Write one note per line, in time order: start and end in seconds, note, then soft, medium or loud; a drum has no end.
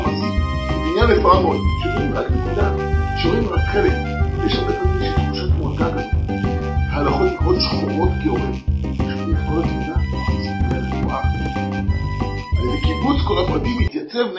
0.05 0.38 G2 medium
0.05 0.28 C4 medium
0.05 0.28 D#4 medium
0.05 0.29 G4 medium
0.05 0.22 A#5 loud
0.05 bombo rim medium
0.05 high conga medium
0.05 short guiro medium
0.21 1.14 D#5 medium
0.21 1.15 C6 loud
0.21 bombo rim medium
0.21 short guiro medium
0.36 0.88 C2 loud
0.36 bombo low medium
0.36 long guiro medium
0.53 high conga medium
0.69 0.86 C4 medium
0.69 0.87 D#4 medium
0.69 0.87 G4 medium
0.69 bombo rim medium
0.69 high conga medium
0.69 short guiro medium
0.85 short guiro medium
1.01 1.27 C2 medium
1.01 bombo low medium
1.01 long guiro medium
1.17 1.23 C4 medium
1.17 1.23 D#4 medium
1.17 1.23 G4 medium
1.32 1.66 G2 medium
1.32 1.56 C4 medium
1.32 1.56 D#4 medium
1.32 1.56 G4 loud
1.32 bombo low medium
1.32 bombo rim medium
1.32 high conga medium
1.32 low conga medium
1.32 short guiro medium
1.46 1.48 B5 medium
1.46 short guiro medium
1.50 1.81 C6 loud
1.64 2.16 G1 medium
1.64 bombo low medium
1.64 long guiro medium
1.82 1.97 F5 loud
1.97 2.14 B3 medium
1.97 2.14 D4 medium
1.97 2.15 G4 medium
1.97 2.13 G5 medium
1.97 bombo rim loud
1.97 high conga medium
1.97 short guiro medium
2.13 2.29 G4 medium
2.13 short guiro medium
2.29 2.55 G1 loud
2.29 2.45 F#4 medium
2.29 bombo low medium
2.29 long guiro medium
2.45 2.51 B3 medium
2.45 2.51 D4 medium
2.45 2.61 F4 loud
2.45 2.51 G4 medium
2.61 2.94 D2 medium
2.61 2.84 B3 medium
2.61 2.84 D4 medium
2.61 2.76 G4 medium
2.61 2.84 G4 medium
2.61 bombo low medium
2.61 bombo rim medium
2.61 high conga medium
2.61 short guiro medium
2.72 2.75 F#4 medium
2.77 3.39 G4 loud
2.77 bombo rim medium
2.77 short guiro medium
2.93 3.44 G1 loud
2.93 bombo low medium
2.93 long guiro medium
3.24 3.42 B3 medium
3.24 3.42 D4 medium
3.24 3.42 G4 medium
3.24 bombo rim loud
3.24 high conga medium
3.24 short guiro medium
3.41 low conga medium
3.41 short guiro medium
3.52 3.55 F#5 medium
3.52 4.03 G5 loud
3.56 3.82 G1 medium
3.56 bombo low medium
3.56 long guiro medium
3.73 3.79 B3 medium
3.73 3.79 D4 medium
3.73 3.79 G4 medium
3.88 4.22 D2 loud
3.88 4.12 B3 medium
3.88 4.12 D4 medium
3.88 4.12 G4 medium
3.88 bombo rim medium
3.88 high conga medium
3.88 low conga medium
3.88 short guiro medium
4.04 4.20 F5 loud
4.04 short guiro medium
4.20 4.72 G1 loud
4.20 4.36 G4 medium
4.20 bombo low medium
4.20 long guiro medium
4.33 4.35 F#4 medium
4.33 high conga medium
4.37 5.30 G4 loud
4.52 4.70 B3 medium
4.52 4.70 D4 medium
4.52 4.70 G4 medium
4.52 bombo rim loud
4.52 high conga medium
4.52 short guiro medium
4.69 short guiro medium
4.84 5.10 G1 loud
4.84 bombo low medium
4.84 long guiro medium
5.00 5.06 B3 medium
5.00 5.07 D4 medium
5.00 5.07 G4 medium
5.16 5.50 D2 medium
5.16 5.39 B3 medium
5.16 5.39 D4 medium
5.16 5.40 G4 loud
5.16 bombo low medium
5.16 bombo rim medium
5.16 high conga medium
5.16 short guiro medium
5.34 short guiro medium
5.49 6.00 G1 loud
5.49 bombo low medium
5.49 long guiro medium
5.64 high conga medium
5.80 5.98 B3 medium
5.80 5.98 D4 medium
5.80 5.98 G4 loud
5.80 bombo rim medium
5.80 high conga medium
5.80 short guiro medium
5.97 6.12 G5 loud
5.97 short guiro medium
6.12 6.25 G1 medium
6.12 bombo low medium
6.12 long guiro medium
6.28 6.43 G2 medium
6.28 6.34 B3 medium
6.28 6.34 D4 medium
6.28 6.35 G4 medium
6.28 6.44 G5 medium
6.44 6.59 F2 medium
6.44 6.67 B3 medium
6.44 6.67 D4 medium
6.44 6.59 G4 loud
6.44 6.68 G4 medium
6.44 bombo low medium
6.44 bombo rim medium
6.44 high conga medium
6.44 low conga medium
6.44 short guiro medium
6.56 6.75 D2 medium
6.56 6.59 F#4 medium
6.61 6.76 G4 loud
6.61 short guiro medium
6.76 7.28 C2 medium
6.76 7.09 G5 medium
6.76 bombo low medium
6.76 long guiro medium
6.93 high conga medium
7.08 7.25 C4 medium
7.08 7.25 D#4 medium
7.08 7.26 G4 medium
7.08 7.38 F5 loud
7.08 bombo rim medium
7.08 high conga medium
7.08 short guiro medium
7.25 short guiro medium
7.40 7.66 C2 medium
7.40 7.85 D#5 medium
7.40 bombo low medium
7.40 long guiro medium
7.56 7.62 C4 medium
7.56 7.62 D#4 medium
7.56 7.62 G4 medium
7.71 8.05 G2 medium
7.71 7.95 C4 medium
7.71 7.95 D#4 medium
7.71 7.95 G4 medium
7.71 bombo rim medium
7.71 high conga medium
7.71 short guiro medium
7.87 8.48 G5 medium
7.87 bombo rim medium
7.87 short guiro medium
8.04 8.55 C2 medium
8.04 bombo low medium
8.04 long guiro medium
8.36 8.53 C4 medium
8.36 8.53 D#4 medium
8.36 8.53 G4 medium
8.36 bombo rim medium
8.36 high conga medium
8.36 short guiro medium
8.53 short guiro medium
8.68 8.94 C2 medium
8.68 bombo low medium
8.68 long guiro medium
8.84 8.90 C4 medium
8.84 8.90 D#4 medium
8.84 8.90 G4 medium
8.99 9.33 G2 medium
8.99 9.22 C4 medium
8.99 9.22 D#4 medium
8.99 9.23 G4 medium
8.99 bombo rim medium
8.99 high conga medium
8.99 low conga medium
8.99 short guiro medium
9.16 9.32 D#5 medium
9.16 short guiro medium
9.31 9.83 C2 loud
9.31 9.63 G5 medium
9.31 bombo low medium
9.31 long guiro medium
9.48 high conga medium
9.64 9.81 C4 medium
9.64 9.81 D#4 medium
9.64 9.81 G4 medium
9.64 9.96 G5 medium
9.64 bombo rim medium
9.64 high conga medium
9.64 short guiro medium
9.80 short guiro medium
9.96 10.21 C2 medium
9.96 10.12 B5 medium
9.96 bombo low medium
9.96 long guiro medium
10.12 10.18 C4 medium
10.12 10.18 D#4 medium
10.12 10.18 G4 medium
10.12 10.46 B5 loud
10.28 10.62 G2 medium
10.28 10.50 C4 medium
10.28 10.51 D#4 medium
10.28 10.51 G4 medium
10.28 bombo low medium
10.28 bombo rim medium
10.28 high conga medium
10.28 short guiro medium
10.44 10.60 G5 medium
10.44 short guiro medium
10.60 11.11 C2 medium
10.60 10.91 G5 medium
10.60 bombo low medium
10.60 high conga medium
10.60 long guiro medium
10.71 high conga loud
10.92 11.09 C4 medium
10.92 11.09 D#4 medium
10.92 11.09 G4 medium
10.92 11.00 F5 medium
10.92 bombo rim medium
10.92 short guiro medium
11.03 low conga loud
11.08 11.68 G5 loud
11.08 short guiro medium
11.24 11.50 C2 medium
11.24 bombo low medium
11.24 long guiro medium
11.34 low conga medium
11.40 11.46 C4 medium
11.40 11.46 D#4 medium
11.40 11.46 G4 medium
11.46 low conga medium
11.55 11.89 G2 medium
11.55 11.78 C4 medium
11.55 11.78 D#4 medium
11.55 11.79 G4 medium
11.55 bombo rim medium
11.55 short guiro medium
11.72 11.80 G5 medium
11.72 bombo rim medium
11.72 short guiro medium
11.78 low conga medium
11.88 12.39 G1 medium
11.88 12.20 B5 medium
11.88 bombo low medium
11.88 long guiro medium
12.03 high conga medium
12.20 12.37 B3 medium
12.20 12.37 D4 medium
12.20 12.37 G4 medium
12.20 12.51 B5 loud
12.20 bombo rim medium
12.20 high conga medium
12.20 short guiro medium
12.37 short guiro medium
12.52 12.78 G1 medium
12.52 12.67 C6 loud
12.52 bombo low medium
12.52 long guiro medium
12.67 12.73 B3 medium
12.67 12.73 D4 medium
12.67 12.74 G4 medium
12.67 13.01 C6 loud
12.84 13.17 D2 medium
12.84 13.06 B3 medium
12.84 13.07 D4 medium
12.84 13.07 G4 medium
12.84 bombo low medium
12.84 bombo rim medium
12.84 high conga medium
12.84 short guiro medium
13.01 13.15 B5 loud
13.01 short guiro medium
13.16 13.67 G1 medium
13.16 13.49 B5 medium
13.16 bombo low medium
13.16 long guiro medium
13.47 13.65 B3 medium
13.47 13.65 D4 medium
13.47 13.65 G4 medium
13.47 13.55 G5 medium
13.47 bombo rim medium
13.47 high conga medium
13.47 short guiro medium
13.64 13.88 B5 loud
13.64 low conga medium
13.64 short guiro medium
13.80 13.88 G1 medium
13.80 bombo low medium
13.80 long guiro medium